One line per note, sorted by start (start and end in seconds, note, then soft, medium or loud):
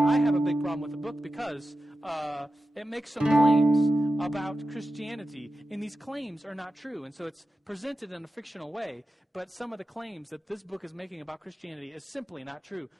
0.00 3.19 D3 soft
0.00 2.72 D4 soft
0.00 2.20 E4 soft
0.00 1.13 A4 medium
0.00 0.80 B4 medium
3.20 9.83 D3 soft
3.25 8.91 A3 soft
3.30 8.06 D4 soft